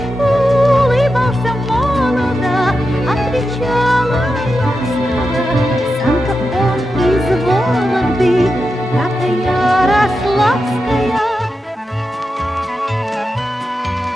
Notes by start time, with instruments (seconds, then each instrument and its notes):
Already playing: double bass section B1, cello section B2, viola section C#3, french horn section F#4 A#4, violin section F#4 A#4, vibraphone D5 F#5
0.15 marimba B2
0.51 marimba B2
0.87 marimba B2
1.23 marimba B2, french horn section A3 D4, viola section D4, violin section F#4 A4
1.59 marimba B2
1.95 marimba B3
2.31 marimba B2
2.67 marimba B2
3.02 marimba B2
3.37 marimba B2
3.74 marimba B2
4.08 double bass section B1, cello section B2, marimba B2, french horn section D4 C5, viola section D4, violin section E4 C5
4.27 cello section B2, viola section C4
4.44 double bass section B1, cello section B2, marimba B2, viola section G3
4.62 cello section B2, viola section D4
4.80 double bass section B1, cello section B2, marimba B3, viola section C4
4.98 cello section B2, viola section G3
5.15 double bass section B1, marimba B2, cello section B2, viola section D4
5.34 cello section B2, viola section C4
5.52 double bass section B1, cello section B2, marimba B2, french horn section D4 C5, viola section D4
5.69 cello section B2, viola section C4
5.87 marimba B2
6.05 cello section B2, viola section D4
6.23 marimba B2
6.41 cello section B2, viola section G3
6.59 double bass section B1, cello section B2, marimba B2, viola section D4
6.77 cello section B2, viola section C4
6.94 double bass section B1, cello section B2, marimba B2, french horn section A3 D4, viola section D4, vibraphone E4 E5, violin section F#4 A4
7.12 cello section B2, viola section B3
7.30 double bass section B1, cello section B2, marimba B2, viola section A3
7.48 cello section B2, viola section D4
7.66 double bass section B1, cello section B2, viola section B3, marimba B3
7.83 cello section B2, viola section A3
8.01 double bass section B1, marimba B2, cello section B2, viola section D4
8.20 cello section B2, viola section B3
8.37 double bass section B1, marimba B2, cello section B2, french horn section A3 D4, viola section D4
8.56 cello section B2, viola section B3
8.73 marimba B2
8.91 cello section B2, viola section D4
9.09 marimba B2
9.26 cello section B2, viola section A3
9.44 double bass section B1, cello section B2, marimba B2, viola section D4, vibraphone F#5
9.62 cello section B2, viola section B3
9.79 double bass section B1, cello section B2, marimba B2, french horn section A#3 F#4, viola section C#4, violin section A#4 C#6
9.98 cello section B2, viola section A#3
10.16 double bass section B1, marimba B2, cello section B2, viola section F#3
10.34 cello section B2, viola section C#4
10.51 double bass section B1, cello section B2, viola section A#3, marimba B3, violin section D#6
10.70 cello section B2, viola section F#3
10.87 double bass section B1, marimba B2, cello section B2, viola section C#4
11.05 cello section B2, viola section A#3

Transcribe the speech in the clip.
Улыбался молодо, отвечала Сам-то он из Вологды, я-то Ярославская.